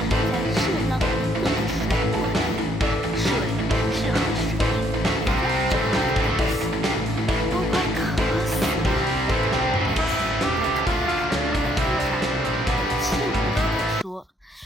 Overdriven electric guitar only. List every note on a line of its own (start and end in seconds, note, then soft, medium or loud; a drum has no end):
0.00 0.10 A2 medium
0.00 0.10 E3 medium
0.12 0.21 A2 medium
0.12 0.22 E3 medium
0.22 0.33 A2 medium
0.22 0.33 E3 medium
0.34 0.45 A2 medium
0.34 0.45 E3 medium
0.46 0.57 A2 medium
0.46 0.57 E3 medium
0.58 0.68 D3 medium
0.58 0.68 A3 loud
0.68 0.77 A2 medium
0.68 0.77 E3 medium
0.79 0.97 A2 medium
0.79 0.97 E3 medium
1.02 1.12 A2 medium
1.02 1.12 E3 medium
1.13 1.31 A2 medium
1.13 1.31 E3 medium
1.35 1.46 A2 medium
1.35 1.46 E3 medium
1.47 1.57 D3 medium
1.47 1.57 A3 loud
1.58 1.68 A2 medium
1.58 1.69 E3 medium
1.69 1.79 A2 medium
1.69 1.80 E3 medium
1.80 1.91 A2 medium
1.80 1.91 E3 medium
1.92 2.01 A2 medium
1.92 2.02 E3 medium
2.02 2.13 A2 medium
2.02 2.13 E3 medium
2.14 2.23 A2 medium
2.14 2.23 E3 medium
2.24 2.35 A2 medium
2.24 2.34 E3 medium
2.35 2.46 E3 medium
2.35 2.47 B3 medium
2.47 2.57 A2 medium
2.47 2.57 E3 medium
2.58 2.76 A2 medium
2.58 2.77 E3 medium
2.81 2.91 A2 medium
2.81 2.92 E3 medium
2.92 muted overdriven electric guitar stroke medium
3.04 3.12 A2 medium
3.04 3.13 E3 medium
3.14 3.25 A2 medium
3.14 3.26 E3 medium
3.25 3.36 C3 medium
3.25 3.37 G3 loud
3.38 3.55 A2 medium
3.38 3.55 E3 medium
3.59 3.68 A2 medium
3.59 3.69 E3 medium
3.69 3.81 A2 medium
3.69 3.81 E3 medium
3.82 3.91 A2 medium
3.82 3.91 E3 medium
3.92 4.03 A2 medium
3.92 4.04 E3 medium
4.04 4.15 A2 medium
4.04 4.15 E3 medium
4.15 4.26 D3 medium
4.15 4.26 A3 medium
4.26 4.37 A2 medium
4.26 4.37 E3 medium
4.38 4.56 A2 medium
4.38 4.56 E3 medium
4.62 4.70 A2 medium
4.62 4.70 E3 medium
4.71 4.89 A2 medium
4.71 4.89 E3 medium
4.94 5.04 A2 medium
4.94 5.05 E3 medium
5.05 5.15 D3 medium
5.05 5.15 A3 medium
5.16 5.27 A2 medium
5.16 5.27 E3 medium
5.27 5.71 C3 medium
5.27 5.72 G3 medium
5.27 5.72 C4 medium
5.71 5.93 A2 medium
5.71 5.94 E3 medium
5.71 5.94 A3 medium
5.94 6.16 C3 medium
5.94 6.16 G3 medium
5.94 6.16 C4 medium
6.16 6.27 A2 medium
6.16 6.27 E3 loud
6.27 6.38 D3 medium
6.27 6.39 A3 loud
6.39 6.49 A2 medium
6.39 6.50 E3 loud
6.51 muted overdriven electric guitar stroke medium
6.61 6.72 A2 medium
6.61 6.72 E3 medium
6.73 6.83 A2 medium
6.73 6.83 E3 medium
6.83 6.94 C3 medium
6.83 6.94 G3 loud
6.95 7.13 A2 medium
6.95 7.13 E3 medium
7.18 7.27 A2 medium
7.18 7.28 E3 medium
7.28 7.39 A2 medium
7.28 7.39 E3 loud
7.41 7.51 A2 medium
7.41 7.51 E3 medium
7.52 7.61 A2 medium
7.52 7.62 E3 medium
7.62 7.73 A2 medium
7.62 7.73 E3 medium
7.73 7.84 D3 medium
7.73 7.84 A3 medium
7.86 7.96 A2 medium
7.86 7.96 E3 medium
7.97 8.14 A2 medium
7.97 8.15 E3 medium
8.19 8.29 A2 medium
8.19 8.30 E3 medium
8.31 8.48 A2 medium
8.31 8.48 E3 medium
8.52 8.63 A2 medium
8.52 8.63 E3 medium
8.63 8.74 D3 medium
8.63 8.74 A3 medium
8.75 8.85 A2 medium
8.75 8.86 E3 medium
8.86 9.30 C3 medium
8.86 9.30 G3 medium
8.86 9.30 C4 medium
9.30 9.52 A2 medium
9.30 9.53 E3 medium
9.30 9.52 A3 loud
9.53 9.74 C3 medium
9.53 9.75 G3 medium
9.53 9.75 C4 medium
9.75 9.86 A2 medium
9.75 9.86 E3 medium
9.86 9.97 D3 medium
9.86 9.97 A3 medium
9.97 10.63 A2 medium
9.97 10.64 E3 medium
9.97 10.63 A3 medium
10.64 10.86 A2 medium
10.64 10.86 E3 medium
10.64 10.86 A3 medium
10.86 11.53 D3 medium
10.86 11.54 A3 medium
10.86 11.53 D4 medium
11.54 11.76 D3 medium
11.54 11.76 A3 medium
11.54 11.75 D4 medium
11.76 12.43 C3 medium
11.76 12.43 G3 medium
11.76 12.43 C4 medium
12.44 12.66 C3 medium
12.44 12.66 G3 medium
12.44 12.65 C4 medium
12.66 13.33 G2 medium
12.66 13.33 D3 medium
12.66 13.32 G3 medium
13.34 13.56 G2 medium
13.34 13.56 D3 medium
13.34 13.55 G3 medium
13.56 14.02 A2 medium
13.56 14.02 E3 medium
13.56 14.02 A3 medium